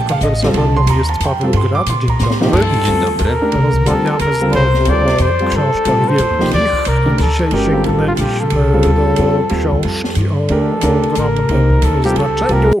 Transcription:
Already playing: upright bass A#1, grand piano G5
0.09 grand piano F5, ride
0.21 upright bass A1, grand piano D#5, hi-hat pedal
0.42 grand piano G3 C4 F4 A4, snare, ride
0.54 upright bass C2, grand piano A5, ride
0.77 grand piano C6
0.87 upright bass D#2, grand piano A#5, hi-hat pedal, ride
1.09 grand piano A5, ride
1.20 upright bass F2, hi-hat pedal, ride
1.24 grand piano G5
1.41 grand piano G3 C4 F4 A4, ride
1.53 upright bass G2, grand piano C6, ride
1.75 grand piano D6
1.86 upright bass A#2, grand piano C6, hi-hat pedal, ride
2.08 grand piano A#5, kick, ride
2.19 upright bass A2, grand piano C6, snare, hi-hat pedal
2.31 snare
2.40 grand piano F3 A#3 D#4 G4, snare
2.53 upright bass G2, trumpet A4, kick, crash
2.74 ride
2.85 upright bass D2, grand piano G3 C4 F4 A4, hi-hat pedal, ride
3.07 ride
3.19 upright bass D#2, trumpet A#4, hi-hat pedal, ride
3.41 grand piano A3 D4 G4 A#4
3.52 upright bass C2, ride
3.74 kick
3.85 upright bass D2, grand piano G3 C4 F4 A4, trumpet A4, hi-hat pedal, ride
4.07 trumpet A4, ride
4.19 upright bass D#2, trumpet A#4, hi-hat pedal, ride
4.41 grand piano G3 C4 F4 A4
4.53 upright bass C2, trumpet C5, ride
4.74 snare
4.85 upright bass D2, grand piano G3 C4 F4 A4, hi-hat pedal, ride
4.89 trumpet D5
5.08 snare, ride
5.18 upright bass F2, trumpet C5, hi-hat pedal, ride
5.39 grand piano G3 C4 F4 A4, ride
5.52 upright bass G2, ride
5.56 trumpet A4
5.74 muted upright bass stroke
5.85 upright bass A2, grand piano G3 C4 F4 A4, hi-hat pedal, ride
6.09 trumpet C5
6.18 upright bass F2, hi-hat pedal, ride
6.30 upright bass D#2
6.39 upright bass C2, grand piano F3 A#3 D#4 G4, snare
6.51 upright bass D#2, trumpet D5, snare, ride
6.73 kick
6.85 upright bass C2, trumpet A#4, hi-hat pedal, ride
7.06 grand piano A3 D4 G4 A#4
7.18 upright bass D2, trumpet A4, hi-hat pedal, ride
7.39 ride
7.51 upright bass G1, grand piano G#3 C#4 F#4 A#4, trumpet G4, ride
7.72 grand piano G3 C4 F4 A4
7.84 upright bass A1, trumpet A4, ride
8.08 trumpet F4
8.17 upright bass A#1, trumpet G4, hi-hat pedal, ride
8.40 trumpet A4
8.50 upright bass C2, ride
8.73 grand piano G3 C4 F4 A4
8.83 upright bass D2, hi-hat pedal, ride
9.16 upright bass F2, grand piano G3 C4 F4 A4, hi-hat pedal, ride
9.49 upright bass D#2, grand piano G3 C4 F4 A4, ride
9.71 kick
9.83 upright bass F2, ride
10.04 snare
10.15 upright bass G2, hi-hat pedal, ride
10.49 upright bass D#2, grand piano A3 D4 G4 A#4, ride
10.54 trumpet A4
10.81 upright bass D2, grand piano A3 D4 G4 A#4, hi-hat pedal, ride
11.03 ride
11.15 upright bass A1, trumpet A#4, hi-hat pedal, ride
11.36 ride
11.49 upright bass C2, grand piano A#3 D#4 G4 C5, ride
11.70 kick
11.82 upright bass D2, trumpet A4, hi-hat pedal, ride
12.04 grand piano G3 C4 F4 A4, trumpet G4, ride
12.15 upright bass C#2, trumpet A4, ride
12.49 upright bass C2, grand piano G3 C4 F4 G4, ride
12.53 trumpet A#4

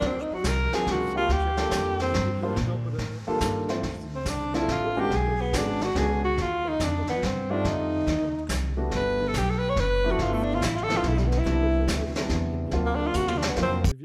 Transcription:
0.01 upright bass D2, brush sweep, kick, snare
0.07 tenor saxophone C4
0.21 tenor saxophone D#4
0.30 muted upright bass stroke
0.34 tenor saxophone F#4
0.44 upright bass C2, tenor saxophone A#4, kick, snare, hi-hat pedal
0.73 grand piano F#3 C4 D4 F4 A#4, tenor saxophone G#4, snare
0.87 upright bass C#2, kick, snare
0.91 tenor saxophone F#4
1.15 grand piano G3 A#3 D4 F4 G4, tenor saxophone F4
1.29 upright bass D2, tenor saxophone G4, brush sweep, kick, snare
1.57 grand piano G3 A#3 D4 F4 A4, snare
1.71 upright bass F2, kick, snare, hi-hat pedal
1.99 tenor saxophone C4, snare
2.14 upright bass G2, kick, snare
2.42 grand piano G3 A#3 D4 F4 C5
2.56 upright bass A#2, brush sweep, kick, snare
2.98 upright bass A2, kick, snare
3.27 grand piano G3 A#3 D4 F4 A4, muted upright bass stroke
3.40 upright bass G2, kick, snare, hi-hat pedal
3.69 grand piano A3 C4 D4 F4 C5, snare
3.83 upright bass D2, brush sweep, kick, snare
4.15 tenor saxophone C4
4.25 upright bass C2, kick, snare, hi-hat pedal
4.29 tenor saxophone D4
4.54 grand piano A3 C4 D4 F4 A4, tenor saxophone E4, snare
4.68 upright bass A1, tenor saxophone F4, kick, snare
4.96 grand piano G#3 B3 C#4 D4 F#4, tenor saxophone G4
5.11 upright bass B1, brush sweep, kick, snare
5.16 tenor saxophone G#4
5.41 tenor saxophone B3
5.53 upright bass G#1, grand piano G#3 B3 C#4 D4 F#4, kick, snare, hi-hat pedal
5.57 tenor saxophone D4
5.81 tenor saxophone F#4, snare
5.95 upright bass C#2, grand piano G#3 B3 C#4 D4 F#4, tenor saxophone G#4, kick, snare
6.24 tenor saxophone F#4
6.38 upright bass D#2, brush sweep, kick, snare
6.42 tenor saxophone F4
6.69 tenor saxophone D#4
6.80 upright bass F2, tenor saxophone D4, kick, snare, hi-hat pedal
7.07 tenor saxophone B3, muted upright bass stroke, snare
7.22 upright bass G2, tenor saxophone C4, kick, snare
7.50 grand piano G3 A3 C4 D#4 F4, tenor saxophone D4
7.64 upright bass F2, tenor saxophone D#4, brush sweep, kick, snare
8.07 upright bass D#2, kick, snare
8.49 upright bass C2, kick, snare, hi-hat pedal
8.77 grand piano G3 A3 B3 D4 F#4
8.91 upright bass G1, brush sweep, kick, snare
8.95 tenor saxophone B4
9.28 tenor saxophone A4
9.34 upright bass B1, kick, snare, hi-hat pedal
9.38 tenor saxophone G4
9.50 tenor saxophone A4
9.58 tenor saxophone B4
9.69 tenor saxophone C#5
9.76 upright bass F#1, tenor saxophone B4, kick, snare
10.04 grand piano F3 A3 B3 D4 E4
10.11 tenor saxophone F#4
10.19 upright bass G1, tenor saxophone F4, brush sweep, kick, snare
10.34 tenor saxophone A3
10.43 tenor saxophone D4
10.55 tenor saxophone F4
10.61 upright bass A1, kick, snare, hi-hat pedal
10.65 tenor saxophone E4
10.76 tenor saxophone F4
10.84 tenor saxophone A4
10.89 grand piano F3 A3 B3 D4 E4, snare
10.97 tenor saxophone F4
11.03 upright bass B1, kick, snare
11.08 tenor saxophone E4
11.18 tenor saxophone G3, snare
11.27 tenor saxophone B3
11.32 snare
11.39 tenor saxophone E4
11.45 upright bass C2, grand piano G3 B3 C4 D4 E4, brush sweep, kick, snare
11.88 upright bass D2, kick, snare, hi-hat pedal
12.15 grand piano G3 B3 C4 D4 E4, snare
12.29 upright bass E2, kick, snare
12.71 upright bass D2, grand piano F#3 A#3 C4 D4 F4, brush sweep, kick, snare
12.85 tenor saxophone A#3
12.95 tenor saxophone D4
13.07 tenor saxophone F4
13.13 upright bass D#2, tenor saxophone F#4, hi-hat pedal
13.28 tenor saxophone F4, high tom
13.38 tenor saxophone D4
13.42 snare
13.49 tenor saxophone B3
13.56 upright bass F2, grand piano F#3 A#3 C4 D4 F4, snare
13.62 tenor saxophone C4
13.84 kick, crash

